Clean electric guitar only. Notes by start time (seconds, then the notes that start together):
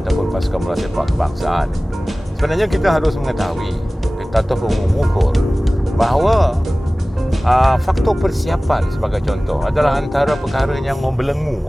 0.09 A#3 F4 A4
0.42 muted clean electric guitar stroke
0.61 A#3 F4 A4
0.75 muted clean electric guitar stroke
0.94 A#3 F4 A4
1.08 muted clean electric guitar stroke
1.26 muted clean electric guitar stroke
1.40 A#3 F4 A4
1.73 muted clean electric guitar stroke
1.92 A#3 F4 A#4
2.06 muted clean electric guitar stroke
2.39 A#3 F4 A#4
2.59 muted clean electric guitar stroke
2.72 A#3 F4 A4
3.05 muted clean electric guitar stroke
3.24 A#3 F4 A4
3.38 muted clean electric guitar stroke
3.57 A#3 F4 A4
3.70 muted clean electric guitar stroke
3.90 muted clean electric guitar stroke
4.03 A#3 F4 A4
4.36 muted clean electric guitar stroke
4.56 A#3 F4 A#4
4.69 muted clean electric guitar stroke
5.02 A#3 F4 A#4
5.21 muted clean electric guitar stroke
5.35 C4 F4 A#4
5.68 muted clean electric guitar stroke
5.86 C4 F4 A#4
6.00 muted clean electric guitar stroke
6.19 C4 F4 A#4
6.33 muted clean electric guitar stroke
6.52 muted clean electric guitar stroke
6.65 C4 F4 A#4
6.98 muted clean electric guitar stroke
7.17 C4 F4 C5
7.31 muted clean electric guitar stroke
7.64 C4 F4 C5
7.83 muted clean electric guitar stroke
7.96 C4 F4 A#4
8.29 muted clean electric guitar stroke
8.49 C4 F4 A#4
8.63 muted clean electric guitar stroke
8.81 C4 F4 A#4
8.96 muted clean electric guitar stroke
9.14 muted clean electric guitar stroke
9.28 C4 F4 A#4
9.61 muted clean electric guitar stroke
9.80 C4 F4 C5
9.94 muted clean electric guitar stroke
10.27 C4 F4 C5
10.46 muted clean electric guitar stroke
10.60 A#3 F4 A4
10.93 muted clean electric guitar stroke